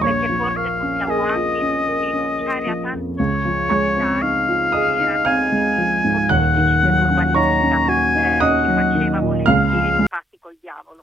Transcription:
0.01 grand piano A#1 C#5 C#6, oboe C#5
0.29 grand piano F3
0.56 grand piano A#3, oboe F5
0.82 grand piano C#4
1.07 grand piano A#3 G#4 G#5, oboe D#5
1.35 grand piano F4
1.61 grand piano C#4
1.88 grand piano A#3
2.14 grand piano C#4
2.40 grand piano A#3
2.67 grand piano F3
2.93 grand piano F2
3.18 grand piano C#2, oboe C#5
3.45 grand piano F3
3.69 grand piano G#3 C#5 C#6
3.97 grand piano C4
4.22 grand piano D#4, oboe F5
4.48 grand piano F4
4.72 grand piano G#4 D#5 D#6
5.00 grand piano D#4
5.25 grand piano C4 F5 F6, oboe G#5
5.52 grand piano G#3
5.78 grand piano F3
6.04 grand piano G#2
6.29 grand piano D#1 D#2 F#5 F#6, oboe F#5
6.57 grand piano D#3
6.83 grand piano F#3
7.10 grand piano C#4
7.34 grand piano D#4 C#5 C#6, oboe A#5
7.63 grand piano C#4
7.88 grand piano F#4, oboe G#5
8.15 grand piano D#4
8.40 grand piano C#4 D#5 D#6, oboe F#5
8.68 grand piano F#3
8.94 grand piano D#3
9.21 grand piano A#2
9.46 grand piano C#2 F5 F6, oboe F5
9.73 grand piano F3
9.99 grand piano G#3

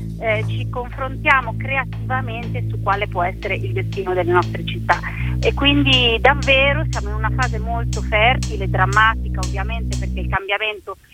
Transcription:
Already playing: detuned saw bass A1
0.43 open hi-hat
0.92 open hi-hat
1.43 open hi-hat
1.93 open hi-hat
2.43 open hi-hat
2.93 open hi-hat
3.42 open hi-hat
3.92 open hi-hat
4.42 open hi-hat
4.93 open hi-hat
5.17 detuned saw bass B1
5.43 open hi-hat
5.93 open hi-hat
6.43 open hi-hat
6.93 open hi-hat
7.43 open hi-hat
7.93 open hi-hat
8.43 open hi-hat
8.93 open hi-hat
9.43 open hi-hat
9.93 open hi-hat

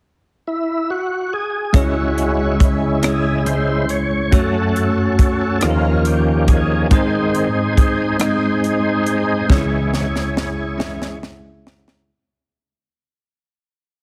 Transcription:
0.47 tonewheel organ E4
0.90 tonewheel organ F#4
1.33 tonewheel organ G#4
1.73 tine electric piano C#2 C#3 G#3 C#4 E4 G#4 C#5, tonewheel organ C#3 G#3 C#4 E4 F#4, kick, closed hi-hat
2.18 closed hi-hat
2.60 kick, closed hi-hat
3.02 tine electric piano G#3 C#4 E4 G#4 C#5, tonewheel organ G#4, cross-stick, closed hi-hat
3.46 tonewheel organ C#3 G#3 E4 C5, closed hi-hat
3.89 tonewheel organ C#5, closed hi-hat
4.31 tine electric piano F#2 A3 C#4 F#4 A4 C#5, tonewheel organ F#3 A3 C#4 F#4 A4, kick, closed hi-hat
4.76 closed hi-hat
5.19 kick, closed hi-hat
5.61 tine electric piano D#2 D#3 C#4 D#4 F4 G4 A4, tonewheel organ D#3 F3 A#3 C#4 F4, cross-stick, closed hi-hat
5.70 tine electric piano A#4
6.05 tonewheel organ G4, closed hi-hat
6.48 tonewheel organ G#4, kick, closed hi-hat
6.91 tonewheel organ G#2 D#3 C4 D#4 G#4 C5, tine electric piano G#2 G#3 C4 D#4 G#4 C5, kick, closed hi-hat
7.35 closed hi-hat
7.77 kick, closed hi-hat
8.20 tine electric piano G#3 C4 D#4 G#4 D#5, tonewheel organ G#4 C5, cross-stick, closed hi-hat
8.64 closed hi-hat
9.06 closed hi-hat
9.48 tine electric piano C#2 C#3 G#3 C#4 D#4 G#4 C#5, tonewheel organ C#3 E3 G#3 E4 G#4 C#5, kick, snare
9.57 tine electric piano E4
9.94 snare
10.16 snare
10.37 snare
10.78 tonewheel organ C#3 E3 G#3, tine electric piano G#3 C#4 E4 G#4 E5, snare
11.02 snare
11.23 snare
11.67 snare
11.88 snare

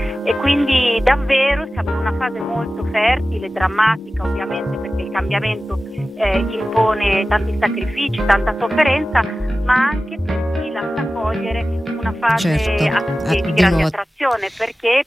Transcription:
Already playing: tine electric piano G#3 D#4 F4 C5
0.29 analog synth bass F2, tine electric piano G#3 D#4 F4 C5
0.46 analog synth bass F2
0.56 analog synth bass D#2
0.72 analog synth bass D#2
0.98 analog synth bass F1
1.09 analog synth bass G#1
1.50 analog synth bass G#1
1.77 analog synth bass F2
1.87 analog synth bass D#2, tine electric piano G3 C#4 D#4 A#4
2.39 analog synth bass D#3, tine electric piano G3 C#4 D#4 F4
2.55 analog synth bass D#3
2.66 analog synth bass D#2
2.82 analog synth bass D#2
3.08 analog synth bass C#2
3.19 analog synth bass D#2
3.61 analog synth bass D#2
3.87 analog synth bass D#3
4.13 analog synth bass C2
4.24 analog synth bass C#2, tine electric piano G#3 C#4 F4 A#4
4.49 analog synth bass C#3, tine electric piano G#3 C#4 F4 C5
4.66 analog synth bass C#3
4.77 analog synth bass C#2
4.93 analog synth bass C#2
5.19 analog synth bass C#2
5.29 analog synth bass C#3
5.45 analog synth bass A#2
5.72 analog synth bass C#2
5.98 analog synth bass C#3
6.24 analog synth bass A1
6.34 analog synth bass A#1, tine electric piano G#3 C#4 F4 A#4, clean electric guitar A#3
6.60 analog synth bass A#2, tine electric piano G#3 C#4 F4 G#4, muted clean electric guitar stroke
6.76 analog synth bass A#2, clean electric guitar C#4
6.87 analog synth bass A#1
7.03 analog synth bass A#1
7.13 clean electric guitar G#3
7.29 analog synth bass C#2
7.39 analog synth bass C#2, muted clean electric guitar stroke
7.65 clean electric guitar A#3
7.81 analog synth bass A#1, clean electric guitar G#3
8.08 analog synth bass A#2
8.18 analog synth bass F1, clean electric guitar G#3, tine electric piano G#3 D#4 F4 C5
8.61 muted clean electric guitar stroke
8.71 analog synth bass F2, tine electric piano G#3 D#4 F4 D#5, clean electric guitar A#3
8.87 analog synth bass F2, clean electric guitar C4
8.98 analog synth bass D#2
9.13 analog synth bass D#2
9.24 clean electric guitar G#3
9.40 analog synth bass F1
9.50 analog synth bass G#1, muted clean electric guitar stroke
9.76 clean electric guitar A#3
9.92 analog synth bass G#1, clean electric guitar G#3
10.19 analog synth bass F2
10.29 analog synth bass D#2, clean electric guitar G3, tine electric piano A#3 D#4 G4 C#5
10.55 clean electric guitar D#4
10.81 analog synth bass D#3, tine electric piano A#3 D#4 G4 A#4, muted clean electric guitar stroke
10.97 analog synth bass D#3, clean electric guitar C#4
11.08 analog synth bass D#2
11.24 analog synth bass D#2
11.34 clean electric guitar G3
11.50 analog synth bass C#2
11.61 analog synth bass D#2, muted clean electric guitar stroke
11.87 clean electric guitar A#3
12.03 analog synth bass D#2, clean electric guitar G3
12.29 analog synth bass D#3
12.39 clean electric guitar G3
12.55 analog synth bass C2
12.66 analog synth bass C#2, tine electric piano A#3 F4 G#4 C#5
12.82 muted clean electric guitar stroke
12.92 analog synth bass C#3, tine electric piano A#3 F4 G#4 C#5, clean electric guitar A#3
13.08 analog synth bass C#3, clean electric guitar C#4
13.18 analog synth bass C#2
13.34 analog synth bass C#2
13.45 clean electric guitar G#3
13.61 analog synth bass D#2
13.71 analog synth bass G#1, tine electric piano G#3 D#4 G4 C5, muted clean electric guitar stroke

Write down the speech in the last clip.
E quindi davvero siamo in una fase molto fertile, drammatica ovviamente perché il cambiamento eh, impone tanti sacrifici, tanta sofferenza, ma anche per chi la sa cogliere una fase certo. a- di, di grande attrazione, perché?